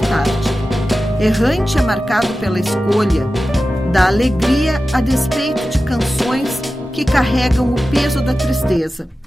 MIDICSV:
0, 0, Header, 1, 5, 480
1, 0, Start_track
1, 0, Key_signature, -3, "minor"
1, 0, Tempo, 882353
1, 10, Time_signature, 4, 2, 24, 8
1, 4769, End_track
2, 0, Start_track
2, 0, Title_t, "Felt piano"
2, 0, Program_c, 0, 0
2, 19, Note_on_c, 0, 77, 101
2, 473, Note_off_c, 0, 77, 0
2, 497, Note_on_c, 0, 75, 91
2, 952, Note_off_c, 0, 75, 0
2, 975, Note_on_c, 0, 75, 99
2, 1451, Note_on_c, 0, 70, 85
2, 1467, Note_off_c, 0, 75, 0
2, 1874, Note_off_c, 0, 70, 0
2, 1897, Note_on_c, 0, 74, 71
2, 1931, Note_off_c, 0, 74, 0
2, 1936, Note_on_c, 0, 72, 87
2, 2415, Note_on_c, 0, 74, 99
2, 2427, Note_off_c, 0, 72, 0
2, 2888, Note_on_c, 0, 75, 103
2, 2907, Note_off_c, 0, 74, 0
2, 3853, Note_on_c, 0, 72, 93
2, 3878, Note_off_c, 0, 75, 0
2, 4328, Note_on_c, 0, 74, 95
2, 4346, Note_off_c, 0, 72, 0
2, 4552, Note_off_c, 0, 74, 0
2, 4567, Note_on_c, 0, 75, 98
2, 4769, Note_off_c, 0, 75, 0
2, 4769, End_track
3, 0, Start_track
3, 0, Title_t, "Tine electric piano"
3, 0, Program_c, 1, 4
3, 0, Control_c, 1, 64, 127
3, 0, Note_on_c, 1, 48, 82
3, 0, Note_on_c, 1, 55, 96
3, 0, Note_on_c, 1, 56, 79
3, 0, Note_on_c, 1, 67, 100
3, 2, Note_off_c, 1, 48, 0
3, 2, Note_on_c, 1, 48, 94
3, 11, Note_off_c, 1, 56, 0
3, 11, Note_on_c, 1, 56, 86
3, 23, Note_off_c, 1, 67, 0
3, 23, Note_on_c, 1, 67, 100
3, 824, Note_off_c, 1, 48, 0
3, 828, Note_off_c, 1, 56, 0
3, 834, Note_off_c, 1, 67, 0
3, 851, Note_on_c, 1, 48, 91
3, 860, Note_on_c, 1, 56, 77
3, 868, Note_on_c, 1, 67, 93
3, 1419, Note_off_c, 1, 48, 0
3, 1424, Note_off_c, 1, 56, 0
3, 1428, Note_off_c, 1, 67, 0
3, 1447, Note_on_c, 1, 48, 87
3, 1453, Note_on_c, 1, 56, 77
3, 1455, Note_on_c, 1, 67, 95
3, 1902, Note_off_c, 1, 48, 0
3, 1905, Note_off_c, 1, 56, 0
3, 1906, Note_off_c, 1, 67, 0
3, 1920, Note_on_c, 1, 48, 85
3, 1929, Note_on_c, 1, 58, 76
3, 1937, Control_c, 1, 64, 0
3, 1940, Note_off_c, 1, 55, 0
3, 1940, Note_on_c, 1, 63, 97
3, 2039, Control_c, 1, 64, 127
3, 2743, Note_off_c, 1, 48, 0
3, 2747, Note_off_c, 1, 58, 0
3, 2753, Note_off_c, 1, 63, 0
3, 2772, Note_on_c, 1, 48, 86
3, 2781, Note_on_c, 1, 58, 78
3, 2791, Note_on_c, 1, 63, 91
3, 3340, Note_off_c, 1, 48, 0
3, 3345, Note_off_c, 1, 58, 0
3, 3350, Note_off_c, 1, 63, 0
3, 3368, Note_on_c, 1, 48, 81
3, 3372, Note_on_c, 1, 58, 74
3, 3378, Note_on_c, 1, 63, 90
3, 3822, Note_off_c, 1, 48, 0
3, 3824, Note_off_c, 1, 58, 0
3, 3827, Note_off_c, 1, 63, 0
3, 3848, Note_on_c, 1, 48, 88
3, 3856, Note_on_c, 1, 58, 77
3, 3866, Note_on_c, 1, 63, 103
3, 4667, Note_off_c, 1, 48, 0
3, 4671, Note_off_c, 1, 58, 0
3, 4676, Note_off_c, 1, 63, 0
3, 4688, Note_on_c, 1, 48, 89
3, 4697, Note_on_c, 1, 58, 76
3, 4708, Note_on_c, 1, 63, 94
3, 4769, Note_off_c, 1, 48, 0
3, 4769, Note_off_c, 1, 58, 0
3, 4769, Note_off_c, 1, 63, 0
3, 4769, End_track
4, 0, Start_track
4, 0, Title_t, "Fingered electric bass"
4, 0, Program_c, 2, 33
4, 7, Note_on_c, 2, 32, 107
4, 353, Note_off_c, 2, 32, 0
4, 383, Note_on_c, 2, 32, 78
4, 836, Note_off_c, 2, 32, 0
4, 861, Note_on_c, 2, 32, 103
4, 957, Note_off_c, 2, 32, 0
4, 1338, Note_on_c, 2, 44, 97
4, 1819, Note_on_c, 2, 36, 74
4, 1828, Note_off_c, 2, 44, 0
4, 1917, Note_off_c, 2, 36, 0
4, 1931, Note_on_c, 2, 36, 95
4, 2275, Note_off_c, 2, 36, 0
4, 2298, Note_on_c, 2, 36, 78
4, 2754, Note_off_c, 2, 36, 0
4, 2779, Note_on_c, 2, 36, 102
4, 2877, Note_off_c, 2, 36, 0
4, 3127, Note_on_c, 2, 39, 69
4, 3242, Note_off_c, 2, 39, 0
4, 3262, Note_on_c, 2, 36, 88
4, 3358, Note_off_c, 2, 36, 0
4, 3852, Note_on_c, 2, 36, 96
4, 4195, Note_off_c, 2, 36, 0
4, 4224, Note_on_c, 2, 36, 81
4, 4677, Note_off_c, 2, 36, 0
4, 4700, Note_on_c, 2, 36, 103
4, 4769, Note_off_c, 2, 36, 0
4, 4769, End_track
5, 0, Start_track
5, 0, Title_t, "Drums"
5, 15, Note_on_c, 9, 42, 82
5, 17, Note_on_c, 9, 38, 99
5, 69, Note_off_c, 9, 42, 0
5, 72, Note_off_c, 9, 38, 0
5, 135, Note_on_c, 9, 42, 87
5, 143, Note_on_c, 9, 38, 103
5, 190, Note_off_c, 9, 42, 0
5, 198, Note_off_c, 9, 38, 0
5, 248, Note_on_c, 9, 42, 77
5, 250, Note_on_c, 9, 38, 103
5, 302, Note_off_c, 9, 42, 0
5, 304, Note_off_c, 9, 38, 0
5, 384, Note_on_c, 9, 38, 56
5, 438, Note_off_c, 9, 38, 0
5, 486, Note_on_c, 9, 42, 91
5, 495, Note_on_c, 9, 38, 107
5, 541, Note_off_c, 9, 42, 0
5, 549, Note_off_c, 9, 38, 0
5, 730, Note_on_c, 9, 42, 63
5, 784, Note_off_c, 9, 42, 0
5, 967, Note_on_c, 9, 36, 112
5, 968, Note_on_c, 9, 42, 88
5, 1022, Note_off_c, 9, 36, 0
5, 1022, Note_off_c, 9, 42, 0
5, 1206, Note_on_c, 9, 42, 89
5, 1214, Note_on_c, 9, 38, 116
5, 1260, Note_off_c, 9, 42, 0
5, 1268, Note_off_c, 9, 38, 0
5, 1446, Note_on_c, 9, 42, 82
5, 1500, Note_off_c, 9, 42, 0
5, 1581, Note_on_c, 9, 38, 38
5, 1635, Note_off_c, 9, 38, 0
5, 1687, Note_on_c, 9, 36, 82
5, 1687, Note_on_c, 9, 42, 60
5, 1741, Note_off_c, 9, 36, 0
5, 1741, Note_off_c, 9, 42, 0
5, 1819, Note_on_c, 9, 38, 47
5, 1873, Note_off_c, 9, 38, 0
5, 1927, Note_on_c, 9, 36, 102
5, 1927, Note_on_c, 9, 42, 86
5, 1981, Note_off_c, 9, 36, 0
5, 1982, Note_off_c, 9, 42, 0
5, 2166, Note_on_c, 9, 36, 104
5, 2167, Note_on_c, 9, 42, 68
5, 2221, Note_off_c, 9, 36, 0
5, 2222, Note_off_c, 9, 42, 0
5, 2298, Note_on_c, 9, 42, 40
5, 2352, Note_off_c, 9, 42, 0
5, 2404, Note_on_c, 9, 42, 82
5, 2411, Note_on_c, 9, 38, 127
5, 2459, Note_off_c, 9, 42, 0
5, 2465, Note_off_c, 9, 38, 0
5, 2655, Note_on_c, 9, 42, 58
5, 2710, Note_off_c, 9, 42, 0
5, 2775, Note_on_c, 9, 42, 39
5, 2830, Note_off_c, 9, 42, 0
5, 2891, Note_on_c, 9, 42, 86
5, 2946, Note_off_c, 9, 42, 0
5, 3024, Note_on_c, 9, 38, 46
5, 3078, Note_off_c, 9, 38, 0
5, 3127, Note_on_c, 9, 36, 93
5, 3128, Note_on_c, 9, 42, 69
5, 3182, Note_off_c, 9, 36, 0
5, 3183, Note_off_c, 9, 42, 0
5, 3262, Note_on_c, 9, 38, 52
5, 3316, Note_off_c, 9, 38, 0
5, 3365, Note_on_c, 9, 42, 97
5, 3375, Note_on_c, 9, 38, 112
5, 3420, Note_off_c, 9, 42, 0
5, 3429, Note_off_c, 9, 38, 0
5, 3503, Note_on_c, 9, 38, 43
5, 3558, Note_off_c, 9, 38, 0
5, 3609, Note_on_c, 9, 42, 66
5, 3664, Note_off_c, 9, 42, 0
5, 3849, Note_on_c, 9, 36, 119
5, 3849, Note_on_c, 9, 42, 90
5, 3903, Note_off_c, 9, 42, 0
5, 3904, Note_off_c, 9, 36, 0
5, 4086, Note_on_c, 9, 36, 97
5, 4094, Note_on_c, 9, 42, 66
5, 4140, Note_off_c, 9, 36, 0
5, 4148, Note_off_c, 9, 42, 0
5, 4223, Note_on_c, 9, 38, 45
5, 4277, Note_off_c, 9, 38, 0
5, 4326, Note_on_c, 9, 42, 76
5, 4330, Note_on_c, 9, 38, 117
5, 4381, Note_off_c, 9, 42, 0
5, 4385, Note_off_c, 9, 38, 0
5, 4566, Note_on_c, 9, 42, 59
5, 4620, Note_off_c, 9, 42, 0
5, 4769, End_track
0, 0, End_of_file